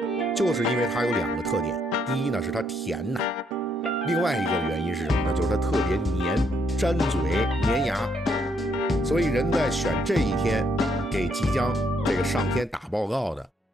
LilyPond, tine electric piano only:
\new Staff \with { instrumentName = "Tine electric piano" } { \time 4/4 \key g \minor \tempo 4 = 95 << { r1 | r1 | r1 | r2 r8 d''16 f''16 g''8 bes''8 |
r1 | } \\ { <bes d' a'>16 <bes d' g'>8. <bes d' g'>4~ <bes d' g'>16 <bes d' g'>4 <bes d' g'>8.~ | <bes d' g'>4 r8 <bes d' g'>8 <bes d' g'>4~ <bes d' g'>16 <bes d' g'>8. | <c' ees' g'>16 <c' ees' g'>8. <c' ees' g'>4~ <c' ees' g'>16 <c' ees' g'>4 <c' ees' g'>8. | r4. <bes d' g'>8 <bes d' g'>4~ <bes d' g'>16 <bes d' g'>8. |
<bes d' g'>16 <bes d' g'>8. <bes g'>4~ <bes g'>16 <bes d' g'>4 <bes d' g'>8. | } >> }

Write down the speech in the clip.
就是因为它有两个特点，第一呢是它甜呐，另外一个原因是什么呢？就是它特别黏，粘嘴粘牙，所以人在选这一天给即将这个上天打报告的